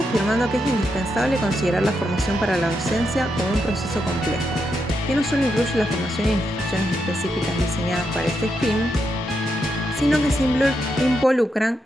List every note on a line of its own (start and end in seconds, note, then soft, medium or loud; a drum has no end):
0.00 0.10 B2 medium
0.00 1.17 D3 medium
0.00 2.16 D3 medium
0.00 2.17 D3 medium
0.00 0.83 F#3 medium
0.00 2.17 F#3 medium
0.00 2.16 A3 medium
0.00 2.18 A3 medium
0.00 0.15 D4 medium
0.00 2.18 D4 medium
0.00 2.16 E4 medium
0.00 4.87 F#4 medium
0.00 0.18 C#5 medium
0.14 0.73 D2 medium
0.14 1.85 A3 medium
0.14 0.46 B4 medium
0.14 0.83 D5 medium
0.14 snare medium
0.49 1.47 A4 medium
0.65 snare medium
0.83 1.12 D2 medium
0.83 2.19 F#3 medium
0.83 1.17 C#5 medium
0.83 kick medium
0.83 snare medium
1.17 1.46 D2 medium
1.17 1.84 A4 medium
1.17 snare soft
1.34 snare soft
1.50 1.80 D2 medium
1.50 2.19 F#4 medium
1.50 1.86 E5 medium
1.50 snare medium
1.84 2.14 F#2 medium
1.84 2.19 A4 medium
1.84 2.50 B4 medium
1.84 snare medium
2.18 2.47 E1 medium
2.18 3.89 E2 medium
2.18 4.88 E3 medium
2.18 4.87 E3 medium
2.18 4.88 F#3 medium
2.18 4.88 B3 medium
2.18 4.89 B3 medium
2.18 4.89 E4 medium
2.18 2.86 E5 medium
2.18 kick medium
2.18 snare medium
2.52 2.82 D2 medium
2.52 4.23 B2 medium
2.52 snare soft
2.69 snare soft
2.86 3.45 E1 medium
2.86 4.57 B3 medium
2.86 3.51 D5 medium
2.86 3.55 E5 medium
2.86 snare medium
3.21 3.87 E4 soft
3.37 snare medium
3.54 3.83 E1 medium
3.54 4.90 E3 medium
3.54 3.89 C#5 medium
3.54 4.24 E5 medium
3.54 kick medium
3.54 snare medium
3.88 4.18 E1 medium
3.88 4.55 E4 medium
3.88 4.56 B4 medium
3.88 snare soft
4.05 snare soft
4.22 4.52 E1 medium
4.22 4.90 F#4 medium
4.22 4.69 F#5 medium
4.22 snare soft
4.39 snare medium
4.55 4.85 E1 medium
4.55 4.90 E4 medium
4.55 4.91 B4 medium
4.55 snare medium
4.72 snare medium
4.88 5.17 A1 medium
4.88 4.97 A2 medium
4.88 6.59 A2 medium
4.88 10.26 E3 medium
4.88 4.97 E3 medium
4.88 10.27 A3 medium
4.88 11.24 E4 medium
4.88 5.57 E5 medium
4.88 kick medium
4.88 snare medium
4.88 crash medium
4.97 5.05 A2 soft
4.97 5.05 E3 medium
5.05 5.13 A2 soft
5.05 5.13 E3 medium
5.13 5.20 A2 soft
5.13 5.21 E3 medium
5.21 5.28 A2 soft
5.21 5.29 E3 medium
5.21 6.25 A3 medium
5.21 5.31 G#5 medium
5.21 snare soft
5.25 5.52 A1 medium
5.25 5.36 A2 soft
5.25 5.36 E3 medium
5.31 5.39 G#5 soft
5.36 5.43 A2 soft
5.36 5.44 E3 medium
5.36 5.47 G#5 medium
5.40 5.51 A2 soft
5.40 snare soft
5.45 5.51 E3 medium
5.45 5.54 G#5 soft
5.51 5.59 A2 soft
5.51 5.59 E3 medium
5.51 5.63 G#5 medium
5.57 5.85 A1 medium
5.57 5.66 A2 soft
5.57 5.67 E3 medium
5.57 6.26 E5 medium
5.57 snare medium
5.63 5.74 A2 soft
5.63 5.75 E3 medium
5.63 5.70 G#5 soft
5.70 5.82 A2 soft
5.70 5.78 G#5 medium
5.75 5.82 E3 medium
5.75 5.86 G#5 soft
5.82 5.89 A2 soft
5.82 5.90 E3 medium
5.86 5.96 A2 soft
5.86 5.94 G#5 medium
5.86 snare medium
5.91 6.19 E2 medium
5.91 5.98 E3 medium
5.91 6.92 C#4 soft
5.91 6.23 C#6 medium
5.96 6.04 A2 medium
5.96 6.06 E3 medium
6.05 6.12 A2 soft
6.05 6.14 E3 medium
6.13 6.20 A2 soft
6.13 6.21 E3 medium
6.21 6.28 A2 soft
6.21 6.29 E3 medium
6.21 kick loud
6.21 snare loud
6.25 6.52 A1 medium
6.25 6.36 A2 medium
6.25 7.94 A3 medium
6.25 6.60 C#5 medium
6.29 6.35 E3 medium
6.35 6.43 A2 soft
6.35 6.43 E3 medium
6.43 6.51 A2 soft
6.43 6.52 E3 medium
6.51 6.59 A2 soft
6.51 6.59 E3 medium
6.58 6.86 A1 medium
6.58 6.66 A2 soft
6.58 6.67 E3 medium
6.58 6.66 A5 medium
6.58 snare soft
6.66 6.74 A2 soft
6.66 6.74 E3 medium
6.66 6.74 A5 medium
6.74 6.82 A2 soft
6.74 6.82 E3 medium
6.74 6.82 A5 medium
6.74 snare soft
6.82 6.89 A2 soft
6.82 6.89 E3 medium
6.82 6.90 A5 medium
6.89 6.97 A2 soft
6.89 6.96 E3 medium
6.89 8.61 C#4 medium
6.89 6.97 A5 medium
6.89 snare medium
6.94 7.20 F#2 medium
6.94 7.04 A2 soft
6.94 7.04 E3 medium
6.94 7.05 A5 medium
7.05 7.12 A2 soft
7.05 7.14 E3 medium
7.05 7.14 A5 medium
7.13 7.20 A2 soft
7.13 7.22 E3 medium
7.13 7.23 A5 medium
7.21 7.28 A2 soft
7.21 7.29 E3 medium
7.26 7.54 A1 medium
7.26 7.35 A2 soft
7.26 8.96 E3 medium
7.26 7.37 E3 medium
7.26 7.61 A4 medium
7.26 7.58 C#6 medium
7.36 7.43 A2 soft
7.36 7.43 E3 medium
7.42 7.51 A2 soft
7.42 7.51 E3 medium
7.42 snare medium
7.51 7.60 A2 soft
7.51 7.59 E3 medium
7.59 7.87 A1 medium
7.59 7.67 A2 medium
7.59 9.30 A2 medium
7.59 7.69 E3 medium
7.59 8.27 E5 medium
7.59 kick medium
7.59 snare medium
7.68 7.75 A2 soft
7.68 7.77 E3 medium
7.76 7.83 A2 medium
7.76 7.84 E3 medium
7.83 7.91 A2 medium
7.83 7.91 E3 medium
7.91 7.98 A2 medium
7.91 7.99 E3 medium
7.91 8.94 A3 medium
7.91 8.01 E5 medium
7.91 snare soft
7.96 8.22 A1 medium
7.96 8.07 A2 soft
8.00 8.07 E3 medium
8.00 8.09 E5 soft
8.07 8.14 A2 medium
8.07 8.15 E3 medium
8.07 8.17 E5 medium
8.07 snare soft
8.15 8.21 A2 medium
8.15 8.23 E3 medium
8.15 8.24 E5 medium
8.22 8.29 A2 medium
8.22 8.30 E3 medium
8.22 8.32 E5 medium
8.27 8.56 A1 medium
8.27 8.37 A2 medium
8.27 8.38 E3 medium
8.27 8.96 E5 medium
8.27 snare medium
8.33 8.40 E5 soft
8.37 8.45 A2 medium
8.37 8.45 E3 medium
8.37 8.48 E5 medium
8.45 8.53 A2 medium
8.45 8.53 E3 medium
8.45 8.56 E5 soft
8.53 8.60 A2 medium
8.53 8.60 E3 medium
8.53 8.65 E5 medium
8.60 8.89 E1 medium
8.60 8.67 A2 medium
8.60 8.68 E3 medium
8.60 9.62 C#4 medium
8.60 8.93 A5 medium
8.60 snare medium
8.68 8.76 A2 medium
8.68 8.76 E3 medium
8.76 8.83 A2 medium
8.76 8.84 E3 medium
8.84 8.91 A2 medium
8.84 8.92 E3 medium
8.91 8.99 A2 medium
8.91 8.99 E3 medium
8.91 kick loud
8.91 snare loud
8.95 9.22 A1 medium
8.95 10.31 A3 medium
8.95 9.30 C#5 medium
9.00 9.06 A2 medium
9.00 9.07 E3 medium
9.07 9.13 A2 medium
9.07 9.15 E3 medium
9.14 9.21 A2 medium
9.14 9.23 E3 medium
9.22 9.30 A2 medium
9.22 9.31 E3 medium
9.28 9.57 A2 medium
9.28 9.38 A2 medium
9.28 9.38 E3 medium
9.28 10.31 G#4 medium
9.28 9.36 G#5 medium
9.28 snare soft
9.37 9.46 A2 medium
9.37 9.46 E3 medium
9.37 9.43 G#5 medium
9.44 9.53 A2 medium
9.44 9.54 E3 medium
9.44 9.50 G#5 medium
9.44 snare soft
9.51 9.61 A2 medium
9.51 9.61 E3 medium
9.51 9.58 G#5 medium
9.59 9.68 A2 medium
9.59 9.68 E3 medium
9.59 9.66 G#5 medium
9.59 snare medium
9.63 9.90 A1 medium
9.63 10.31 C#4 medium
9.68 9.76 A2 medium
9.68 9.76 E3 medium
9.68 9.75 G#5 medium
9.75 9.84 A2 medium
9.75 9.85 E3 medium
9.75 9.83 G#5 medium
9.84 9.91 A2 soft
9.84 9.93 E3 medium
9.84 9.91 G#5 medium
9.91 10.00 A2 medium
9.91 9.99 E3 medium
9.91 9.99 G#5 medium
9.96 10.24 C#2 medium
9.96 10.31 E3 medium
9.96 10.07 E3 medium
9.96 10.32 A4 medium
9.96 10.28 C#6 medium
10.00 10.07 A2 soft
10.07 10.15 A2 medium
10.07 10.15 E3 medium
10.13 10.22 A2 soft
10.13 snare medium
10.17 10.24 E3 medium
10.22 10.30 A2 medium
10.22 10.29 E3 medium
10.30 10.57 D2 medium
10.30 10.37 D3 medium
10.30 11.24 D3 medium
10.30 10.37 A3 medium
10.30 11.24 A3 medium
10.30 11.24 F#4 medium
10.30 10.98 D5 medium
10.30 kick loud
10.30 snare medium
10.37 10.44 D3 soft
10.37 10.45 A3 medium
10.44 10.52 D3 medium
10.44 10.53 A3 medium
10.52 10.60 D3 soft
10.52 10.61 A3 medium
10.61 10.91 D2 medium
10.61 10.68 D3 medium
10.61 10.69 A3 medium
10.61 11.24 A3 medium
10.61 10.72 F#5 medium
10.61 snare soft
10.68 10.75 D3 soft
10.68 10.77 A3 medium
10.72 10.84 D3 medium
10.72 10.79 F#5 medium
10.77 10.83 A3 medium
10.77 10.87 F#5 medium
10.77 snare soft
10.83 10.91 D3 medium
10.83 10.91 A3 medium
10.88 10.99 D3 medium
10.88 10.95 F#5 medium
10.93 10.99 A3 medium
10.93 11.02 F#5 medium
10.97 11.24 D2 medium
10.97 11.07 D3 medium
10.97 11.07 A3 medium
10.97 11.24 F#4 medium
10.97 11.24 D5 medium
10.97 snare loud
11.02 11.10 F#5 medium
11.07 11.14 D3 medium
11.07 11.15 A3 medium
11.12 11.21 D3 medium
11.12 11.22 A3 medium
11.12 11.19 F#5 medium
11.19 11.24 F#5 medium